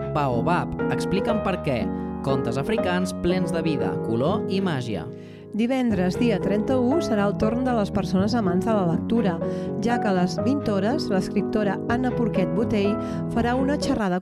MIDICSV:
0, 0, Header, 1, 2, 480
1, 0, Start_track
1, 0, Tempo, 500000
1, 1245, Time_signature, 3, 2, 24, 8
1, 3171, Tempo, 520833
1, 5571, Tempo, 504626
1, 7011, Tempo, 493827
1, 13387, End_track
2, 0, Start_track
2, 0, Title_t, "Felt piano"
2, 0, Program_c, 0, 0
2, 0, Control_c, 0, 64, 127
2, 0, Note_on_c, 0, 37, 46
2, 0, Note_on_c, 0, 76, 82
2, 282, Note_off_c, 0, 37, 0
2, 305, Note_on_c, 0, 52, 42
2, 307, Note_on_c, 0, 59, 40
2, 319, Note_on_c, 0, 61, 41
2, 738, Note_off_c, 0, 52, 0
2, 739, Note_off_c, 0, 59, 0
2, 745, Note_off_c, 0, 61, 0
2, 760, Note_on_c, 0, 70, 86
2, 766, Note_off_c, 0, 76, 0
2, 770, Note_on_c, 0, 59, 40
2, 772, Note_on_c, 0, 52, 39
2, 778, Note_on_c, 0, 61, 42
2, 1121, Note_off_c, 0, 70, 0
2, 1122, Note_on_c, 0, 71, 60
2, 1207, Note_off_c, 0, 59, 0
2, 1209, Note_off_c, 0, 52, 0
2, 1211, Note_off_c, 0, 61, 0
2, 1237, Note_on_c, 0, 75, 91
2, 1243, Note_off_c, 0, 71, 0
2, 1251, Note_on_c, 0, 39, 54
2, 1264, Control_c, 0, 64, 0
2, 1426, Control_c, 0, 64, 127
2, 1716, Note_off_c, 0, 39, 0
2, 1735, Note_on_c, 0, 54, 40
2, 1737, Note_on_c, 0, 58, 38
2, 1737, Note_on_c, 0, 61, 46
2, 2175, Note_off_c, 0, 54, 0
2, 2176, Note_off_c, 0, 58, 0
2, 2176, Note_off_c, 0, 61, 0
2, 2198, Note_on_c, 0, 68, 79
2, 2206, Note_off_c, 0, 75, 0
2, 2207, Note_on_c, 0, 58, 40
2, 2211, Note_on_c, 0, 54, 40
2, 2218, Note_on_c, 0, 61, 41
2, 2559, Note_on_c, 0, 70, 60
2, 2563, Note_off_c, 0, 68, 0
2, 2649, Note_off_c, 0, 58, 0
2, 2651, Note_off_c, 0, 54, 0
2, 2654, Note_off_c, 0, 61, 0
2, 2666, Note_on_c, 0, 75, 87
2, 2678, Note_on_c, 0, 42, 50
2, 2684, Note_off_c, 0, 70, 0
2, 2707, Control_c, 0, 64, 0
2, 2857, Control_c, 0, 64, 127
2, 3151, Note_off_c, 0, 42, 0
2, 3160, Note_off_c, 0, 75, 0
2, 3164, Note_on_c, 0, 73, 64
2, 3175, Note_on_c, 0, 54, 33
2, 3179, Note_on_c, 0, 52, 35
2, 3181, Note_on_c, 0, 61, 36
2, 3283, Note_on_c, 0, 71, 54
2, 3285, Note_off_c, 0, 73, 0
2, 3400, Note_on_c, 0, 70, 50
2, 3403, Note_off_c, 0, 71, 0
2, 3501, Note_on_c, 0, 68, 51
2, 3521, Note_off_c, 0, 70, 0
2, 3608, Note_off_c, 0, 54, 0
2, 3610, Note_off_c, 0, 52, 0
2, 3611, Note_off_c, 0, 61, 0
2, 3623, Note_on_c, 0, 70, 60
2, 3632, Note_off_c, 0, 68, 0
2, 3633, Note_on_c, 0, 52, 32
2, 3636, Note_on_c, 0, 54, 33
2, 3643, Note_on_c, 0, 61, 35
2, 4060, Note_on_c, 0, 44, 35
2, 4075, Note_off_c, 0, 54, 0
2, 4080, Note_on_c, 0, 51, 28
2, 4084, Note_off_c, 0, 52, 0
2, 4089, Note_off_c, 0, 61, 0
2, 4089, Note_on_c, 0, 54, 27
2, 4095, Note_on_c, 0, 59, 28
2, 4100, Note_on_c, 0, 68, 54
2, 4116, Note_off_c, 0, 70, 0
2, 4146, Control_c, 0, 64, 0
2, 4319, Control_c, 0, 64, 127
2, 5079, Note_off_c, 0, 68, 0
2, 5502, Note_off_c, 0, 44, 0
2, 5512, Note_off_c, 0, 51, 0
2, 5516, Note_off_c, 0, 54, 0
2, 5520, Note_off_c, 0, 59, 0
2, 5568, Note_on_c, 0, 37, 42
2, 5592, Control_c, 0, 64, 0
2, 5771, Control_c, 0, 64, 127
2, 5796, Note_on_c, 0, 70, 63
2, 5813, Note_on_c, 0, 52, 39
2, 6046, Note_off_c, 0, 70, 0
2, 6053, Note_on_c, 0, 71, 59
2, 6061, Note_on_c, 0, 56, 36
2, 6069, Note_on_c, 0, 61, 37
2, 6198, Note_off_c, 0, 52, 0
2, 6274, Note_off_c, 0, 56, 0
2, 6278, Note_off_c, 0, 61, 0
2, 6309, Note_on_c, 0, 44, 38
2, 6527, Note_on_c, 0, 76, 72
2, 6533, Note_off_c, 0, 71, 0
2, 6534, Note_on_c, 0, 56, 37
2, 6540, Note_on_c, 0, 61, 37
2, 6685, Note_off_c, 0, 44, 0
2, 6749, Note_off_c, 0, 56, 0
2, 6752, Note_off_c, 0, 61, 0
2, 6778, Note_on_c, 0, 52, 35
2, 6972, Note_off_c, 0, 37, 0
2, 7008, Note_off_c, 0, 76, 0
2, 7008, Note_on_c, 0, 73, 69
2, 7014, Note_off_c, 0, 52, 0
2, 7017, Note_on_c, 0, 39, 46
2, 7033, Control_c, 0, 64, 0
2, 7214, Control_c, 0, 64, 127
2, 7261, Note_on_c, 0, 51, 36
2, 7509, Note_on_c, 0, 54, 33
2, 7512, Note_on_c, 0, 66, 37
2, 7647, Note_off_c, 0, 51, 0
2, 7724, Note_off_c, 0, 54, 0
2, 7726, Note_off_c, 0, 66, 0
2, 7751, Note_on_c, 0, 46, 33
2, 8007, Note_on_c, 0, 54, 34
2, 8017, Note_on_c, 0, 66, 38
2, 8137, Note_off_c, 0, 46, 0
2, 8217, Note_off_c, 0, 54, 0
2, 8222, Note_off_c, 0, 66, 0
2, 8227, Note_off_c, 0, 73, 0
2, 8248, Note_on_c, 0, 51, 35
2, 8434, Note_off_c, 0, 39, 0
2, 8480, Note_off_c, 0, 51, 0
2, 8482, Note_on_c, 0, 42, 46
2, 8486, Control_c, 0, 64, 0
2, 8668, Control_c, 0, 64, 127
2, 8712, Note_on_c, 0, 71, 59
2, 8732, Note_on_c, 0, 52, 33
2, 8946, Note_on_c, 0, 73, 60
2, 8952, Note_off_c, 0, 71, 0
2, 8959, Note_on_c, 0, 58, 33
2, 8962, Note_on_c, 0, 66, 38
2, 9108, Note_off_c, 0, 52, 0
2, 9174, Note_off_c, 0, 58, 0
2, 9176, Note_off_c, 0, 66, 0
2, 9194, Note_on_c, 0, 49, 36
2, 9417, Note_on_c, 0, 78, 73
2, 9431, Note_off_c, 0, 73, 0
2, 9431, Note_on_c, 0, 58, 33
2, 9441, Note_on_c, 0, 66, 40
2, 9576, Note_off_c, 0, 49, 0
2, 9645, Note_off_c, 0, 58, 0
2, 9651, Note_off_c, 0, 66, 0
2, 9677, Note_on_c, 0, 52, 36
2, 9874, Note_off_c, 0, 42, 0
2, 9887, Note_on_c, 0, 75, 68
2, 9898, Note_off_c, 0, 78, 0
2, 9899, Note_on_c, 0, 44, 48
2, 9910, Note_off_c, 0, 52, 0
2, 9925, Control_c, 0, 64, 0
2, 10087, Control_c, 0, 64, 127
2, 10142, Note_on_c, 0, 51, 41
2, 10385, Note_on_c, 0, 59, 36
2, 10398, Note_on_c, 0, 66, 41
2, 10526, Note_off_c, 0, 51, 0
2, 10600, Note_off_c, 0, 59, 0
2, 10607, Note_off_c, 0, 66, 0
2, 10620, Note_on_c, 0, 56, 38
2, 10861, Note_on_c, 0, 59, 36
2, 10863, Note_on_c, 0, 66, 38
2, 11007, Note_off_c, 0, 56, 0
2, 11079, Note_off_c, 0, 59, 0
2, 11080, Note_off_c, 0, 66, 0
2, 11094, Note_off_c, 0, 75, 0
2, 11104, Note_on_c, 0, 51, 41
2, 11300, Note_off_c, 0, 44, 0
2, 11343, Note_off_c, 0, 51, 0
2, 11352, Note_on_c, 0, 37, 47
2, 11359, Control_c, 0, 64, 0
2, 11503, Control_c, 0, 64, 127
2, 11569, Note_on_c, 0, 71, 69
2, 11583, Note_on_c, 0, 52, 39
2, 11805, Note_on_c, 0, 73, 68
2, 11813, Note_off_c, 0, 71, 0
2, 11815, Note_on_c, 0, 64, 44
2, 11818, Note_on_c, 0, 59, 39
2, 11964, Note_off_c, 0, 52, 0
2, 12032, Note_off_c, 0, 64, 0
2, 12034, Note_off_c, 0, 59, 0
2, 12053, Note_on_c, 0, 44, 39
2, 12283, Note_on_c, 0, 76, 72
2, 12290, Note_off_c, 0, 73, 0
2, 12292, Note_on_c, 0, 59, 36
2, 12296, Note_on_c, 0, 64, 39
2, 12436, Note_off_c, 0, 44, 0
2, 12507, Note_off_c, 0, 59, 0
2, 12508, Note_off_c, 0, 64, 0
2, 12538, Note_on_c, 0, 52, 38
2, 12734, Note_off_c, 0, 37, 0
2, 12761, Note_off_c, 0, 76, 0
2, 12771, Note_off_c, 0, 52, 0
2, 12779, Note_on_c, 0, 39, 46
2, 12783, Control_c, 0, 64, 0
2, 12913, Control_c, 0, 64, 127
2, 13003, Note_on_c, 0, 71, 66
2, 13017, Note_on_c, 0, 54, 37
2, 13229, Note_on_c, 0, 73, 61
2, 13243, Note_on_c, 0, 58, 39
2, 13247, Note_off_c, 0, 71, 0
2, 13254, Note_on_c, 0, 63, 39
2, 13387, Note_off_c, 0, 39, 0
2, 13387, Note_off_c, 0, 54, 0
2, 13387, Note_off_c, 0, 58, 0
2, 13387, Note_off_c, 0, 63, 0
2, 13387, Note_off_c, 0, 73, 0
2, 13387, End_track
0, 0, End_of_file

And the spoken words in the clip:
Baobab. Expliquen per què. Contes africans plens de vida, color i màgia. Divendres, dia 31, serà el torn de les persones amants de la lectura, ja que a les 20 hores l'escriptora Anna Porquet Botell farà una xerrada